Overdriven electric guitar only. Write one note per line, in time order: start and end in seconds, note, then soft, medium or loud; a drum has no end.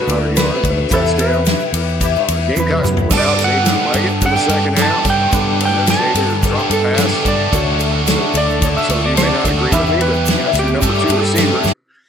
3.11 3.66 G2 loud
3.11 3.66 D3 medium
3.11 3.54 G3 loud
3.11 3.53 B3 loud
3.11 3.52 D4 loud
3.11 3.51 G4 loud
3.52 3.67 G3 medium
3.52 3.68 B3 medium
3.52 3.69 D4 medium
3.52 3.69 G4 medium
3.67 4.36 G2 medium
3.67 4.36 D3 loud
3.67 4.08 G3 loud
3.67 4.08 B3 loud
3.67 4.08 D4 loud
3.67 4.08 G4 loud
4.09 muted overdriven electric guitar stroke soft
4.36 4.48 G3 medium
4.36 4.49 B3 medium
4.36 4.51 D4 medium
4.36 4.51 G4 medium
4.50 4.63 G3 medium
4.50 4.63 B3 medium
4.50 4.64 D4 medium
4.50 4.63 G4 medium
4.64 muted overdriven electric guitar stroke medium
4.76 5.30 G2 loud
4.76 5.30 D3 medium
4.76 5.03 G3 medium
4.76 5.05 B3 medium
4.76 5.06 D4 loud
4.76 5.06 G4 loud
5.05 5.20 G3 medium
5.05 5.19 B3 medium
5.05 5.18 D4 medium
5.05 5.16 G4 medium
5.17 5.31 G3 medium
5.17 5.31 B3 medium
5.17 5.33 D4 medium
5.17 5.33 G4 medium
5.31 5.84 G2 loud
5.31 5.85 D3 loud
5.31 5.74 G3 loud
5.31 5.73 B3 loud
5.31 5.73 D4 loud
5.31 5.71 G4 loud
5.73 5.86 G3 medium
5.73 5.86 B3 medium
5.73 5.87 D4 medium
5.73 5.87 G4 medium
5.86 6.56 G2 loud
5.86 6.56 D3 medium
5.86 6.27 G3 medium
5.86 6.27 B3 medium
5.86 6.27 D4 loud
5.86 6.27 G4 loud
6.28 muted overdriven electric guitar stroke medium
6.55 6.66 G3 medium
6.55 6.68 B3 medium
6.55 6.69 D4 medium
6.55 6.70 G4 medium
6.68 6.81 G3 medium
6.68 6.81 B3 medium
6.68 6.80 D4 medium
6.68 6.80 G4 medium
6.81 muted overdriven electric guitar stroke medium
6.94 7.49 G2 loud
6.94 7.49 D3 loud
6.94 7.21 G3 loud
6.94 7.22 B3 loud
6.94 7.23 D4 loud
6.94 7.24 G4 loud
7.22 7.38 G3 medium
7.22 7.37 B3 medium
7.22 7.37 D4 medium
7.22 7.35 G4 medium
7.36 7.50 G3 medium
7.36 7.51 B3 medium
7.36 7.51 D4 medium
7.36 7.50 G4 medium
7.50 8.07 D3 loud
7.50 7.94 A3 loud
7.50 7.93 D4 loud
7.50 7.91 F#4 loud
7.92 8.07 A3 medium
7.92 8.08 D4 medium
7.92 8.09 F#4 medium
8.08 8.76 D3 loud
8.08 8.48 A3 loud
8.08 8.48 D4 loud
8.08 8.47 F#4 loud
8.48 muted overdriven electric guitar stroke medium
8.75 8.89 A3 medium
8.75 8.90 D4 medium
8.75 8.91 F#4 medium
8.90 9.13 D3 medium
8.90 9.03 A3 medium
8.90 9.03 D4 medium
8.90 9.02 F#4 medium
9.03 muted overdriven electric guitar stroke medium
9.15 9.41 D3 medium
9.15 9.43 A3 loud
9.15 9.44 D4 loud
9.15 9.44 F#4 loud
9.43 9.70 D3 medium
9.43 9.59 A3 medium
9.43 9.57 D4 medium
9.43 9.56 F#4 medium
9.57 9.71 A3 medium
9.57 9.71 D4 medium
9.57 9.70 F#4 medium
9.70 10.24 E2 loud
9.70 10.25 B2 loud
9.70 10.13 E3 medium
9.70 10.12 G3 loud
9.70 10.12 B3 loud
9.70 10.11 G4 loud
10.12 10.25 E3 medium
10.12 10.26 G3 medium
10.12 10.27 B3 medium
10.12 10.27 G4 medium
10.25 10.80 E2 medium
10.25 10.80 B2 medium
10.25 10.69 E3 loud
10.25 10.68 G3 loud
10.25 10.68 B3 loud
10.25 10.68 G4 loud
10.69 muted overdriven electric guitar stroke soft
10.82 11.08 G3 loud
10.82 10.97 A3 loud
10.82 10.96 D4 loud
10.82 10.94 G4 loud
10.95 11.09 A3 medium
10.95 11.10 D4 medium
10.95 11.11 G4 medium
11.09 11.36 G3 medium
11.09 11.24 A3 medium
11.09 11.23 D4 medium
11.09 11.23 G4 medium
11.24 muted overdriven electric guitar stroke medium
11.37 11.64 G3 medium
11.37 11.65 A3 medium
11.37 11.66 D4 loud
11.37 11.66 G4 loud
11.65 11.74 G3 medium
11.65 11.74 A3 medium
11.65 11.74 D4 medium
11.65 11.74 G4 medium